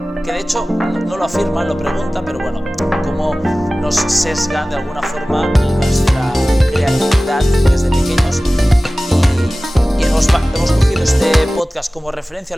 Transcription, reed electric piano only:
Already playing: F3 C4 D4
0.69 F3 A3 C4 D4
1.33 F2 G3 C4 D#4 A#4 D5
2.79 F2 G3 C4 D#4 A#4 D5
3.44 F2 G3 A#3 D4 F4 A5
5.29 F2 G3 A#3 D4 F4 A4
5.55 G3 C4 F4 A4
7.00 G3 C4 F4 A4
7.65 F3 C4 D4
9.11 F3 A3 C4 D4
9.75 G3 A#3 C4 D#4 D5
11.21 G3 C4 D#4 A#4 D5

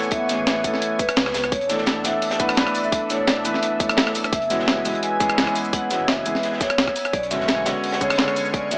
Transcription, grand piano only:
Already playing: E3 A3 B3 C#4 A4
0.29 E3 A3 B3 C#4 G#4
0.64 E3 A3 B3 C#4 A4
1.69 E3 A3 B3 D4 A4
2.04 E3 A3 B3 D4 A4
2.39 E3 A3 B3 D4 B4
2.56 E3 A3 B3 D4 B4
3.10 E3 A3 B3 D4 A4
3.44 E3 A3 B3 D4 B4
3.79 E3 A3 B3 D4 C#5
4.50 E3 G#3 B3 C#4 F#4
4.85 E3 G#3 B3 C#4 F#4
5.20 E3 G#3 B3 C#4 G#4
5.37 E3 G#3 B3 C#4 G#4
5.90 E3 G#3 B3 C#4 F#4
6.25 E3 G#3 B3 C#4 G#4
7.31 D3 G#3 B3 C#4 F#4
7.66 D3 G#3 B3 C#4 F#4
8.01 D3 G#3 B3 C#4 G#4
8.18 D3 G#3 B3 C#4 G#4
8.71 D3 G#3 B3 C#4 F#4

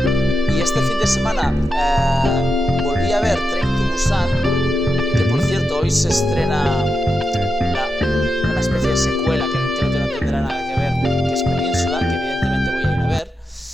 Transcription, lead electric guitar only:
0.07 D5
0.61 D5
1.72 A#5
2.25 F5
2.80 F5
3.35 D5
3.62 C5
4.44 D5
4.99 D5
6.11 G#5
6.66 F5
7.22 F5
7.75 D5
8.03 C5
8.84 D5
9.41 D5
10.50 G5
11.05 F5
11.59 F5
11.87 G5

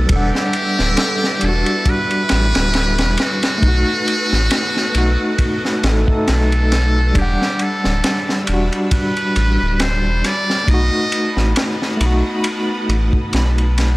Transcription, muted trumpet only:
0.13 G4
1.45 A4
1.89 B4
3.23 F#4
6.30 A4
7.18 G4
7.62 A4
8.93 B4
9.81 C5
10.26 D5
10.70 D#5

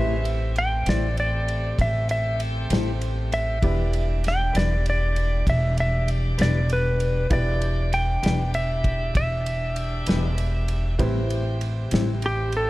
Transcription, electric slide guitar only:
Already playing: E5
0.58 G5
0.89 D5
1.20 D5
1.81 E5
2.11 E5
3.34 E5
4.28 G5
4.57 D5
4.90 D5
5.50 E5
5.80 E5
6.42 D5
6.73 B4
7.33 D5
7.94 G5
8.55 E5
9.17 E5
12.26 G4
12.57 A4

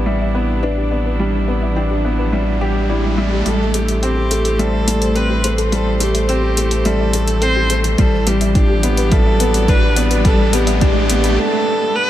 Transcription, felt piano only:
Already playing: G3 B3 D4
0.06 G3
0.35 B3
0.63 D4
0.91 B3
1.20 G3
1.48 B3
1.76 D4
2.05 B3
2.33 G3
2.61 G4
2.89 E4
3.18 G3
3.46 G3
3.74 A3
4.03 C4
4.31 A3
4.59 G3
4.87 G3
5.16 C4
5.44 A3
5.72 G3
6.01 A3
6.29 C4
6.57 A3
6.86 G3
7.14 A3
7.42 C4
7.70 A3
7.99 G3
8.27 G3
8.55 D4
8.83 B3
9.11 G3
9.40 B3
9.68 D4
9.96 B3
10.25 G3
10.53 B3
10.81 D4
11.10 B3

